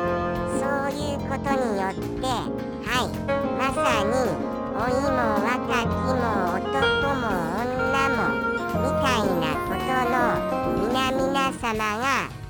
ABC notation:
X:1
M:4/4
L:1/8
Q:"Swing" 1/4=124
K:Bbdor
V:1 name="Tenor saxophone"
F,6 z2 | [K:Bbm] z4 z D C E | D F, A, C (3D E D C B, | A, C F A B z3 |
B3 F E A, C F | G F E C2 z3 |]
V:2 name="Grand piano"
F,,,2 [A,B,CD] z F,,,2 [A,B,CD] z | [K:Bbm] B,,,2 [A,B,CD] z F,,,2 [A,B,CD] z | F,,,2 [A,B,CD] z F,,,2 [A,B,CD] z | [F,,,F,,]2 [A,B,CD] z F,,,2 [A,B,CD] z |
F,,,2 [A,B,CD] z [F,,,F,,]2 [A,B,CD] z | E,,2 [G,DEF] z [B,,,B,,]2 [G,DEF] z |]